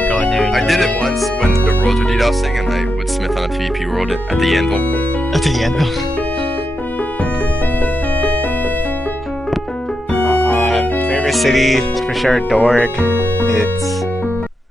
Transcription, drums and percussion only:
0, 0, Header, 1, 2, 480
1, 0, Start_track
1, 0, Tempo, 412655
1, 1655, Time_signature, 7, 2, 24, 8
1, 16827, End_track
2, 0, Start_track
2, 0, Title_t, "Frame drum"
2, 1662, Note_on_c, 9, 64, 75
2, 1778, Note_off_c, 9, 64, 0
2, 3101, Note_on_c, 9, 64, 16
2, 3218, Note_off_c, 9, 64, 0
2, 3333, Note_on_c, 9, 64, 42
2, 3449, Note_off_c, 9, 64, 0
2, 4300, Note_on_c, 9, 64, 17
2, 4417, Note_off_c, 9, 64, 0
2, 5022, Note_on_c, 9, 64, 49
2, 5138, Note_off_c, 9, 64, 0
2, 6696, Note_on_c, 9, 64, 33
2, 6813, Note_off_c, 9, 64, 0
2, 7416, Note_on_c, 9, 64, 18
2, 7532, Note_off_c, 9, 64, 0
2, 8369, Note_on_c, 9, 64, 56
2, 8485, Note_off_c, 9, 64, 0
2, 10057, Note_on_c, 9, 64, 41
2, 10174, Note_off_c, 9, 64, 0
2, 10783, Note_on_c, 9, 64, 16
2, 10899, Note_off_c, 9, 64, 0
2, 11737, Note_on_c, 9, 64, 56
2, 11853, Note_off_c, 9, 64, 0
2, 13419, Note_on_c, 9, 64, 34
2, 13536, Note_off_c, 9, 64, 0
2, 14143, Note_on_c, 9, 64, 16
2, 14259, Note_off_c, 9, 64, 0
2, 15101, Note_on_c, 9, 64, 54
2, 15218, Note_off_c, 9, 64, 0
2, 16068, Note_on_c, 9, 64, 16
2, 16184, Note_off_c, 9, 64, 0
2, 16787, Note_on_c, 9, 64, 41
2, 16827, Note_off_c, 9, 64, 0
2, 16827, End_track
0, 0, End_of_file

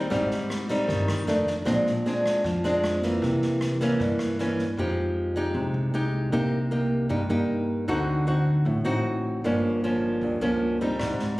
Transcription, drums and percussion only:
0, 0, Header, 1, 2, 480
1, 0, Start_track
1, 0, Tempo, 388601
1, 140, Time_signature, 4, 2, 24, 8
1, 14071, End_track
2, 0, Start_track
2, 0, Title_t, "Drums"
2, 136, Note_on_c, 9, 38, 24
2, 139, Note_on_c, 9, 36, 58
2, 260, Note_off_c, 9, 38, 0
2, 263, Note_off_c, 9, 36, 0
2, 381, Note_on_c, 9, 38, 23
2, 505, Note_off_c, 9, 38, 0
2, 619, Note_on_c, 9, 37, 58
2, 619, Note_on_c, 9, 38, 24
2, 743, Note_off_c, 9, 37, 0
2, 743, Note_off_c, 9, 38, 0
2, 859, Note_on_c, 9, 36, 23
2, 861, Note_on_c, 9, 38, 23
2, 982, Note_off_c, 9, 36, 0
2, 985, Note_off_c, 9, 38, 0
2, 1096, Note_on_c, 9, 38, 23
2, 1098, Note_on_c, 9, 36, 60
2, 1220, Note_off_c, 9, 38, 0
2, 1222, Note_off_c, 9, 36, 0
2, 1339, Note_on_c, 9, 37, 62
2, 1339, Note_on_c, 9, 38, 22
2, 1462, Note_off_c, 9, 37, 0
2, 1462, Note_off_c, 9, 38, 0
2, 1578, Note_on_c, 9, 38, 25
2, 1702, Note_off_c, 9, 38, 0
2, 1815, Note_on_c, 9, 38, 23
2, 1818, Note_on_c, 9, 36, 24
2, 1939, Note_off_c, 9, 38, 0
2, 1942, Note_off_c, 9, 36, 0
2, 2057, Note_on_c, 9, 37, 54
2, 2057, Note_on_c, 9, 38, 23
2, 2060, Note_on_c, 9, 36, 60
2, 2180, Note_off_c, 9, 37, 0
2, 2180, Note_off_c, 9, 38, 0
2, 2183, Note_off_c, 9, 36, 0
2, 2304, Note_on_c, 9, 38, 25
2, 2427, Note_off_c, 9, 38, 0
2, 2548, Note_on_c, 9, 38, 26
2, 2672, Note_off_c, 9, 38, 0
2, 2781, Note_on_c, 9, 36, 23
2, 2787, Note_on_c, 9, 37, 58
2, 2787, Note_on_c, 9, 38, 23
2, 2905, Note_off_c, 9, 36, 0
2, 2911, Note_off_c, 9, 37, 0
2, 2911, Note_off_c, 9, 38, 0
2, 3018, Note_on_c, 9, 38, 23
2, 3019, Note_on_c, 9, 36, 56
2, 3141, Note_off_c, 9, 38, 0
2, 3143, Note_off_c, 9, 36, 0
2, 3262, Note_on_c, 9, 38, 25
2, 3385, Note_off_c, 9, 38, 0
2, 3505, Note_on_c, 9, 37, 65
2, 3505, Note_on_c, 9, 38, 25
2, 3628, Note_off_c, 9, 37, 0
2, 3628, Note_off_c, 9, 38, 0
2, 3741, Note_on_c, 9, 36, 25
2, 3745, Note_on_c, 9, 38, 25
2, 3864, Note_off_c, 9, 36, 0
2, 3868, Note_off_c, 9, 38, 0
2, 3981, Note_on_c, 9, 36, 55
2, 3981, Note_on_c, 9, 38, 21
2, 4104, Note_off_c, 9, 36, 0
2, 4104, Note_off_c, 9, 38, 0
2, 4223, Note_on_c, 9, 38, 24
2, 4347, Note_off_c, 9, 38, 0
2, 4459, Note_on_c, 9, 37, 59
2, 4459, Note_on_c, 9, 38, 24
2, 4582, Note_off_c, 9, 37, 0
2, 4582, Note_off_c, 9, 38, 0
2, 4700, Note_on_c, 9, 36, 23
2, 4706, Note_on_c, 9, 38, 23
2, 4824, Note_off_c, 9, 36, 0
2, 4830, Note_off_c, 9, 38, 0
2, 4940, Note_on_c, 9, 36, 58
2, 4940, Note_on_c, 9, 38, 23
2, 5063, Note_off_c, 9, 36, 0
2, 5064, Note_off_c, 9, 38, 0
2, 5178, Note_on_c, 9, 37, 63
2, 5178, Note_on_c, 9, 38, 23
2, 5302, Note_off_c, 9, 37, 0
2, 5302, Note_off_c, 9, 38, 0
2, 5424, Note_on_c, 9, 38, 26
2, 5548, Note_off_c, 9, 38, 0
2, 5659, Note_on_c, 9, 36, 23
2, 5666, Note_on_c, 9, 38, 22
2, 5782, Note_off_c, 9, 36, 0
2, 5790, Note_off_c, 9, 38, 0
2, 13581, Note_on_c, 9, 37, 62
2, 13581, Note_on_c, 9, 38, 24
2, 13584, Note_on_c, 9, 36, 59
2, 13705, Note_off_c, 9, 37, 0
2, 13705, Note_off_c, 9, 38, 0
2, 13708, Note_off_c, 9, 36, 0
2, 13825, Note_on_c, 9, 38, 21
2, 13949, Note_off_c, 9, 38, 0
2, 14071, End_track
0, 0, End_of_file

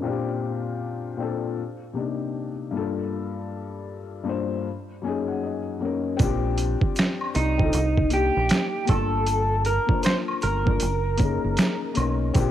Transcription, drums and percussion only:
0, 0, Header, 1, 2, 480
1, 0, Start_track
1, 0, Key_signature, -2, "major"
1, 0, Tempo, 769231
1, 27, Time_signature, 4, 2, 24, 8
1, 7805, End_track
2, 0, Start_track
2, 0, Title_t, "Drums"
2, 3865, Note_on_c, 9, 42, 85
2, 3867, Note_on_c, 9, 82, 76
2, 3868, Note_on_c, 9, 36, 119
2, 3927, Note_off_c, 9, 42, 0
2, 3930, Note_off_c, 9, 36, 0
2, 3930, Note_off_c, 9, 82, 0
2, 4104, Note_on_c, 9, 42, 65
2, 4107, Note_on_c, 9, 82, 51
2, 4167, Note_off_c, 9, 42, 0
2, 4170, Note_off_c, 9, 82, 0
2, 4252, Note_on_c, 9, 36, 93
2, 4315, Note_off_c, 9, 36, 0
2, 4343, Note_on_c, 9, 42, 71
2, 4343, Note_on_c, 9, 82, 75
2, 4361, Note_on_c, 9, 26, 95
2, 4364, Note_on_c, 9, 38, 119
2, 4405, Note_off_c, 9, 42, 0
2, 4405, Note_off_c, 9, 82, 0
2, 4424, Note_off_c, 9, 26, 0
2, 4426, Note_off_c, 9, 38, 0
2, 4499, Note_on_c, 9, 76, 68
2, 4562, Note_off_c, 9, 76, 0
2, 4584, Note_on_c, 9, 82, 49
2, 4586, Note_on_c, 9, 42, 72
2, 4646, Note_off_c, 9, 82, 0
2, 4649, Note_off_c, 9, 42, 0
2, 4739, Note_on_c, 9, 36, 92
2, 4801, Note_off_c, 9, 36, 0
2, 4823, Note_on_c, 9, 42, 99
2, 4824, Note_on_c, 9, 82, 69
2, 4885, Note_off_c, 9, 42, 0
2, 4886, Note_off_c, 9, 82, 0
2, 4976, Note_on_c, 9, 36, 84
2, 5039, Note_off_c, 9, 36, 0
2, 5056, Note_on_c, 9, 42, 66
2, 5061, Note_on_c, 9, 82, 50
2, 5119, Note_off_c, 9, 42, 0
2, 5124, Note_off_c, 9, 82, 0
2, 5299, Note_on_c, 9, 42, 94
2, 5302, Note_on_c, 9, 82, 70
2, 5309, Note_on_c, 9, 26, 90
2, 5312, Note_on_c, 9, 38, 116
2, 5361, Note_off_c, 9, 42, 0
2, 5364, Note_off_c, 9, 82, 0
2, 5372, Note_off_c, 9, 26, 0
2, 5374, Note_off_c, 9, 38, 0
2, 5537, Note_on_c, 9, 42, 70
2, 5546, Note_on_c, 9, 76, 58
2, 5546, Note_on_c, 9, 82, 45
2, 5547, Note_on_c, 9, 36, 108
2, 5599, Note_off_c, 9, 42, 0
2, 5608, Note_off_c, 9, 76, 0
2, 5608, Note_off_c, 9, 82, 0
2, 5609, Note_off_c, 9, 36, 0
2, 5781, Note_on_c, 9, 42, 77
2, 5785, Note_on_c, 9, 82, 72
2, 5844, Note_off_c, 9, 42, 0
2, 5848, Note_off_c, 9, 82, 0
2, 6020, Note_on_c, 9, 42, 61
2, 6026, Note_on_c, 9, 82, 52
2, 6082, Note_off_c, 9, 42, 0
2, 6088, Note_off_c, 9, 82, 0
2, 6170, Note_on_c, 9, 36, 94
2, 6232, Note_off_c, 9, 36, 0
2, 6259, Note_on_c, 9, 42, 70
2, 6260, Note_on_c, 9, 82, 76
2, 6277, Note_on_c, 9, 26, 90
2, 6280, Note_on_c, 9, 38, 115
2, 6321, Note_off_c, 9, 42, 0
2, 6322, Note_off_c, 9, 82, 0
2, 6339, Note_off_c, 9, 26, 0
2, 6342, Note_off_c, 9, 38, 0
2, 6416, Note_on_c, 9, 76, 68
2, 6478, Note_off_c, 9, 76, 0
2, 6500, Note_on_c, 9, 82, 52
2, 6503, Note_on_c, 9, 42, 69
2, 6562, Note_off_c, 9, 82, 0
2, 6565, Note_off_c, 9, 42, 0
2, 6657, Note_on_c, 9, 36, 94
2, 6719, Note_off_c, 9, 36, 0
2, 6738, Note_on_c, 9, 42, 104
2, 6743, Note_on_c, 9, 82, 70
2, 6800, Note_off_c, 9, 42, 0
2, 6805, Note_off_c, 9, 82, 0
2, 6974, Note_on_c, 9, 42, 65
2, 6985, Note_on_c, 9, 82, 49
2, 6986, Note_on_c, 9, 36, 94
2, 7036, Note_off_c, 9, 42, 0
2, 7048, Note_off_c, 9, 82, 0
2, 7049, Note_off_c, 9, 36, 0
2, 7219, Note_on_c, 9, 42, 87
2, 7224, Note_on_c, 9, 82, 66
2, 7230, Note_on_c, 9, 26, 93
2, 7233, Note_on_c, 9, 38, 116
2, 7282, Note_off_c, 9, 42, 0
2, 7287, Note_off_c, 9, 82, 0
2, 7293, Note_off_c, 9, 26, 0
2, 7295, Note_off_c, 9, 38, 0
2, 7457, Note_on_c, 9, 42, 63
2, 7469, Note_on_c, 9, 76, 62
2, 7469, Note_on_c, 9, 82, 43
2, 7520, Note_off_c, 9, 42, 0
2, 7532, Note_off_c, 9, 76, 0
2, 7532, Note_off_c, 9, 82, 0
2, 7703, Note_on_c, 9, 42, 83
2, 7707, Note_on_c, 9, 36, 112
2, 7707, Note_on_c, 9, 82, 72
2, 7766, Note_off_c, 9, 42, 0
2, 7769, Note_off_c, 9, 36, 0
2, 7769, Note_off_c, 9, 82, 0
2, 7805, End_track
0, 0, End_of_file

